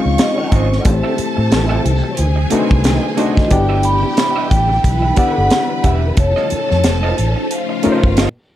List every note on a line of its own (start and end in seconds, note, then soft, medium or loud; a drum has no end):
0.00 0.84 C#3 medium
0.00 0.84 F3 medium
0.00 0.82 G#3 medium
0.00 0.87 G#3 medium
0.00 0.84 C4 medium
0.00 0.82 C#4 medium
0.00 0.87 C#4 loud
0.00 0.84 D#4 medium
0.00 0.88 D#4 medium
0.00 0.87 F4 medium
0.00 0.86 C5 loud
0.00 0.22 F5 loud
0.00 0.82 C#6 loud
0.04 0.16 C#2 medium
0.04 muted clean electric guitar stroke soft
0.18 0.54 D#5 medium
0.18 snare loud
0.18 closed hi-hat medium
0.38 muted clean electric guitar stroke soft
0.51 0.78 G#1 medium
0.51 0.72 C4 medium
0.51 0.71 F4 medium
0.51 0.70 G#4 medium
0.51 0.70 D#5 medium
0.51 kick loud
0.51 closed hi-hat medium
0.55 2.50 C5 medium
0.71 muted clean electric guitar stroke soft
0.71 snare soft
0.84 1.00 A1 loud
0.84 3.49 C3 medium
0.84 2.17 E3 medium
0.84 2.18 G3 medium
0.84 2.11 A3 medium
0.84 2.17 A3 medium
0.84 2.12 C4 medium
0.84 2.17 E4 medium
0.84 2.12 E4 medium
0.84 2.12 G4 medium
0.84 2.16 A4 medium
0.84 2.12 C5 medium
0.84 2.16 A5 loud
0.84 muted clean electric guitar stroke soft
0.84 kick loud
0.84 closed hi-hat loud
1.03 1.16 C4 medium
1.03 1.16 G4 medium
1.03 1.17 A4 medium
1.03 1.17 E5 medium
1.17 muted clean electric guitar stroke soft
1.17 muted fingered electric bass stroke soft
1.17 closed hi-hat medium
1.37 1.49 A2 loud
1.37 muted clean electric guitar stroke soft
1.50 1.77 A1 loud
1.50 muted clean electric guitar stroke soft
1.50 snare loud
1.50 closed hi-hat medium
1.69 1.82 C4 medium
1.69 1.83 G4 medium
1.69 1.83 A4 medium
1.69 1.84 E5 medium
1.84 2.00 C2 loud
1.84 muted clean electric guitar stroke soft
1.84 closed hi-hat medium
2.04 muted clean electric guitar stroke soft
2.17 2.44 D2 loud
2.17 3.52 D3 medium
2.17 3.52 D#3 medium
2.17 3.51 F#3 medium
2.17 3.52 A3 medium
2.17 3.49 G#4 medium
2.17 3.49 G#5 loud
2.17 closed hi-hat medium
2.36 muted clean electric guitar stroke soft
2.50 3.15 A3 medium
2.50 2.71 C4 medium
2.50 3.15 D4 medium
2.50 3.15 D#4 medium
2.50 2.69 F#4 medium
2.50 3.15 F#4 medium
2.50 2.68 A4 medium
2.50 2.60 B4 medium
2.50 2.68 D#5 medium
2.50 muted fingered electric bass stroke soft
2.50 closed hi-hat medium
2.59 3.18 C5 medium
2.69 2.97 C2 medium
2.69 muted clean electric guitar stroke soft
2.69 kick loud
2.83 muted clean electric guitar stroke soft
2.83 snare loud
2.83 closed hi-hat medium
3.03 muted clean electric guitar stroke soft
3.16 3.49 A3 medium
3.16 3.37 C4 medium
3.16 3.50 D4 medium
3.16 3.50 D#4 medium
3.16 3.36 F#4 medium
3.16 3.50 F#4 medium
3.16 3.35 A4 medium
3.16 3.50 C5 medium
3.16 3.35 D#5 medium
3.16 closed hi-hat medium
3.20 3.54 D#5 medium
3.36 muted clean electric guitar stroke soft
3.36 kick loud
3.36 snare soft
3.50 4.03 G1 loud
3.50 6.16 D3 medium
3.50 6.16 E3 medium
3.50 6.16 G3 medium
3.50 4.78 B3 medium
3.50 6.16 B3 medium
3.50 4.78 D4 medium
3.50 4.78 E4 medium
3.50 6.16 E4 medium
3.50 4.82 G4 medium
3.50 4.78 G4 medium
3.50 4.78 D5 medium
3.50 4.82 G5 medium
3.50 3.83 G5 loud
3.50 muted clean electric guitar stroke soft
3.50 kick loud
3.50 closed hi-hat medium
3.69 3.82 D4 medium
3.69 3.82 G4 medium
3.69 3.83 B4 medium
3.69 3.83 E5 medium
3.83 4.48 B5 loud
3.83 muted clean electric guitar stroke soft
3.83 closed hi-hat medium
4.03 muted clean electric guitar stroke soft
4.17 muted clean electric guitar stroke soft
4.17 snare loud
4.17 closed hi-hat medium
4.36 4.49 D4 medium
4.36 4.49 G4 medium
4.36 4.50 B4 medium
4.36 4.50 E5 medium
4.50 4.77 A1 loud
4.50 5.13 G5 loud
4.50 muted clean electric guitar stroke soft
4.50 kick loud
4.50 closed hi-hat medium
4.69 muted clean electric guitar stroke soft
4.84 5.10 B1 medium
4.84 6.15 B4 medium
4.84 6.15 B5 loud
4.84 kick medium
4.84 closed hi-hat medium
5.02 muted clean electric guitar stroke soft
5.16 6.18 B3 medium
5.16 5.37 D4 medium
5.16 6.18 D4 medium
5.16 6.18 E4 medium
5.16 5.35 G4 medium
5.16 6.18 G4 medium
5.16 5.35 B4 medium
5.16 6.18 D5 medium
5.16 5.34 E5 medium
5.16 5.87 F#5 loud
5.16 kick medium
5.16 closed hi-hat medium
5.35 5.49 G1 medium
5.35 muted clean electric guitar stroke soft
5.50 snare loud
5.50 closed hi-hat medium
5.69 muted clean electric guitar stroke soft
5.83 6.10 E1 medium
5.83 6.04 D4 medium
5.83 6.03 G4 medium
5.83 6.03 B4 medium
5.83 6.19 E5 medium
5.83 6.03 E5 medium
5.83 kick medium
5.83 closed hi-hat medium
6.04 muted clean electric guitar stroke soft
6.17 6.33 F1 loud
6.17 8.29 C#3 medium
6.17 8.29 F3 medium
6.17 8.29 A3 medium
6.17 8.29 C#4 medium
6.17 8.29 D#4 medium
6.17 7.48 A4 medium
6.17 6.87 C#5 medium
6.17 7.48 A5 loud
6.17 muted clean electric guitar stroke soft
6.17 kick loud
6.17 closed hi-hat medium
6.36 6.49 C#4 medium
6.36 6.49 F4 medium
6.36 6.50 A4 medium
6.36 6.50 D#5 medium
6.50 muted clean electric guitar stroke soft
6.50 muted fingered electric bass stroke medium
6.50 closed hi-hat medium
6.69 6.87 F2 loud
6.69 muted clean electric guitar stroke soft
6.69 snare soft
6.84 7.11 F1 loud
6.84 8.29 C5 medium
6.84 muted clean electric guitar stroke soft
6.84 snare loud
6.84 closed hi-hat loud
7.03 7.15 C#4 medium
7.03 7.16 F4 medium
7.03 7.16 A4 medium
7.03 7.16 D#5 medium
7.17 7.33 A1 medium
7.17 muted clean electric guitar stroke soft
7.17 closed hi-hat medium
7.36 muted clean electric guitar stroke soft
7.51 8.29 F4 medium
7.51 8.29 F5 medium
7.51 closed hi-hat medium
7.69 muted clean electric guitar stroke soft
7.83 8.29 A3 medium
7.83 8.04 C#4 medium
7.83 8.29 C#4 medium
7.83 8.29 D#4 medium
7.83 8.03 F4 medium
7.83 8.29 F4 medium
7.83 8.03 A4 medium
7.83 7.92 A#4 medium
7.83 8.02 D#5 medium
7.83 muted fingered electric bass stroke soft
7.83 closed hi-hat medium
7.92 8.29 C5 loud
8.03 8.29 G1 medium
8.03 muted clean electric guitar stroke soft
8.03 kick loud
8.17 8.29 C#4 medium
8.17 8.29 F4 medium
8.17 8.29 A4 medium
8.17 8.29 D#5 medium
8.17 snare loud
8.17 closed hi-hat medium